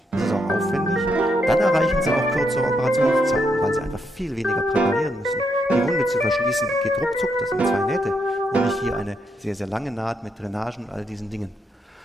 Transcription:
0.13 1.10 G2 soft
0.17 1.07 F3 soft
0.17 1.11 B3 soft
0.24 1.15 D4 soft
0.50 0.85 G4 medium
0.86 0.96 G4 medium
0.96 1.40 A#4 medium
1.07 2.04 F#3 medium
1.11 2.06 A#3 soft
1.11 2.06 E4 soft
1.19 2.07 G4 medium
1.43 1.92 C5 loud
1.91 2.05 C#5 medium
2.06 2.97 B2 medium
2.06 3.01 A3 medium
2.06 3.01 D4 medium
2.06 3.02 F#4 medium
2.06 2.37 D5 medium
2.38 2.87 B4 loud
2.87 3.35 C5 medium
2.97 3.94 D3 soft
2.97 3.96 C4 medium
3.05 3.98 E4 medium
3.05 3.99 F#4 medium
3.36 3.79 A4 medium
4.45 4.93 G4 medium
4.76 4.89 G3 medium
4.76 4.89 B3 medium
4.76 4.89 F4 medium
4.76 4.90 A#4 medium
4.92 5.06 A#4 medium
5.25 5.39 B4 medium
5.40 5.83 C#5 medium
5.70 5.84 G3 soft
5.70 5.84 B3 medium
5.70 5.84 F4 medium
5.70 5.85 A#4 medium
5.88 6.20 B4 medium
6.20 6.68 D5 loud
6.69 7.02 C#5 loud
7.03 7.12 A#4 medium
7.15 7.52 B4 medium
7.52 7.60 F#4 medium
7.59 7.73 G3 medium
7.59 7.73 B3 medium
7.59 7.73 F4 medium
7.59 7.73 A#4 medium
7.64 9.00 G4 medium
8.55 8.68 G3 medium
8.55 8.68 B3 medium
8.55 8.68 F4 medium
8.55 8.68 A#4 medium

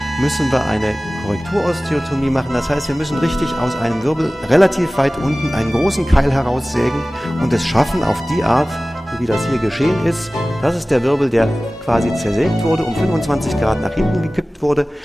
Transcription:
0.00 0.95 D2 medium
0.00 0.96 D2 medium
0.00 0.95 D3 medium
0.00 0.95 F3 soft
0.00 0.96 B3 soft
0.00 0.96 F4 medium
0.00 0.77 G#5 medium
0.00 1.05 A5 medium
0.00 0.78 B5 loud
0.80 1.42 G#5 medium
0.80 1.40 B5 medium
1.03 3.02 E2 medium
1.03 3.02 B2 soft
1.03 3.02 E3 medium
1.03 3.02 G#3 soft
1.03 1.57 G#5 medium
1.43 1.81 F5 medium
1.43 1.84 A5 medium
1.56 4.64 B5 medium
1.82 2.20 E5 medium
1.82 2.19 G#5 medium
2.21 2.29 C5 soft
2.21 2.27 E5 medium
2.34 2.42 D5 soft
2.34 2.40 F5 medium
2.49 2.85 C5 medium
2.49 2.88 E5 medium
2.87 2.95 F5 medium
2.87 2.93 A5 medium
3.00 3.07 E5 soft
3.00 3.05 G#5 medium
3.10 5.08 B1 medium
3.10 5.08 B2 soft
3.10 5.07 E3 soft
3.10 5.08 G#3 soft
3.10 5.08 B3 soft
3.10 5.09 G#4 soft
3.10 3.87 B4 medium
3.10 3.92 E5 medium
3.89 4.02 B4 soft
3.89 4.01 D5 medium
4.15 4.90 B4 medium
4.15 4.89 E5 medium
4.65 5.14 B5 medium
4.92 5.66 D5 soft
4.92 5.65 F5 medium
5.16 7.14 D2 medium
5.16 7.14 D3 medium
5.16 7.13 F3 soft
5.16 7.14 B3 soft
5.16 7.15 F4 medium
5.16 5.66 D6 medium
5.44 5.98 D5 medium
5.68 5.93 D6 medium
5.94 6.25 C5 medium
5.94 6.21 C6 medium
6.19 6.61 B4 medium
6.19 6.46 B5 medium
6.45 7.23 A5 medium
6.74 7.10 B4 medium
6.74 7.09 D5 medium
7.12 7.36 B4 medium
7.12 7.39 E5 medium
7.22 9.20 E2 medium
7.22 9.20 E3 medium
7.22 9.20 G#3 soft
7.22 9.21 B3 soft
7.22 9.21 G#4 medium
7.22 9.27 B5 loud
7.38 7.45 D5 medium
7.38 7.44 F5 medium
7.52 7.64 F5 medium
7.52 7.63 A5 medium
7.77 7.88 G#5 medium
7.77 7.90 B5 medium
7.89 7.96 E5 medium
7.89 7.95 G#5 medium
8.02 8.15 F5 medium
8.02 8.13 A5 medium
8.29 8.35 G#5 medium
8.29 8.35 B5 medium
8.42 8.48 F5 medium
8.42 8.47 A5 medium
8.55 8.62 E5 medium
8.55 8.61 G#5 medium
8.62 8.68 F5 medium
8.70 8.92 E5 medium
8.70 8.92 G#5 medium
8.94 9.00 C5 medium
8.94 9.00 E5 medium
9.06 9.18 E5 medium
9.06 9.18 G#5 medium
9.29 9.50 A1 medium
9.29 9.47 C3 medium
9.29 9.47 E3 medium
9.29 9.46 A3 medium
9.29 9.43 C5 medium
9.29 9.48 E5 medium
9.29 9.68 E5 medium
9.29 9.48 A5 medium
9.29 9.67 A5 medium
9.29 9.47 C6 medium
9.71 10.06 D5 medium
9.71 10.06 F5 medium
9.80 10.01 A1 medium
9.80 9.98 C3 medium
9.80 9.98 E3 medium
9.80 9.98 A3 medium
9.80 9.94 C5 medium
9.80 9.99 E5 medium
9.80 9.99 A5 medium
9.80 9.99 C6 medium
10.10 10.34 C5 medium
10.10 10.34 E5 medium
10.33 10.53 A1 medium
10.33 10.51 C3 medium
10.33 10.50 E3 medium
10.33 10.51 A3 medium
10.33 10.41 A4 medium
10.33 10.47 C5 medium
10.33 10.41 D5 medium
10.33 10.51 E5 medium
10.33 10.51 A5 medium
10.33 10.51 C6 medium
10.49 10.60 C5 medium
10.49 10.60 E5 medium
10.61 10.73 E5 soft
10.61 10.73 G#5 medium
10.88 11.24 E5 soft
10.88 11.24 A5 medium
11.38 11.60 A1 medium
11.38 11.61 A1 medium
11.38 11.61 A2 medium
11.38 11.61 E3 medium
11.38 11.61 A3 medium
11.38 11.61 C#4 medium
11.38 11.61 F#4 medium
11.38 11.64 B4 medium
11.66 11.92 C#5 medium
11.90 12.13 E1 medium
11.90 12.13 E2 medium
11.90 12.13 E3 medium
11.90 12.12 A3 medium
11.90 12.13 A3 medium
11.90 12.13 C#4 medium
11.90 12.13 F#4 medium
11.90 12.40 E5 medium
12.42 12.64 A1 medium
12.42 12.65 A1 medium
12.42 12.65 A2 medium
12.42 12.65 E3 medium
12.42 12.65 A3 medium
12.42 12.65 C#4 medium
12.42 12.65 E4 medium
12.42 12.65 F#4 medium
12.42 12.95 F#5 loud
12.94 13.17 A1 medium
12.94 13.18 A1 medium
12.94 13.17 A2 medium
12.94 13.17 E3 medium
12.94 13.16 A3 medium
12.94 13.17 A3 medium
12.94 13.17 C#4 medium
12.94 13.16 E4 medium
12.94 13.16 F#4 medium
12.94 13.18 F#4 medium
12.94 13.21 E5 medium
13.21 13.46 C2 soft
13.21 14.24 D5 medium
13.28 13.34 B1 soft
13.34 13.40 C2 medium
13.40 13.47 C#2 medium
13.45 13.68 D2 medium
13.45 13.69 D2 medium
13.45 13.69 D3 medium
13.45 13.69 F#3 medium
13.45 13.68 A3 medium
13.45 13.69 A3 medium
13.45 13.68 D4 medium
13.45 13.68 F#4 medium
13.45 13.69 F#4 medium
13.72 14.42 B4 loud
13.97 14.20 A1 medium
13.97 14.20 A2 medium
13.97 14.20 D3 medium
13.97 14.19 F#3 medium
13.97 14.19 A3 medium
13.97 14.20 A3 medium
13.97 14.20 D4 medium
13.97 14.20 F#4 medium

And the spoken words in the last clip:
müssen wir eine Korrekturosteotomie machen. Das heißt, wir müssen richtig aus einem Wirbel relativ weit unten einen großen Keil heraussägen und es schaffen auf die Art, so wie das hier geschehen ist. Das ist der Wirbel, der quasi zersägt wurde, um 25 Grad nach hinten gekippt wurde.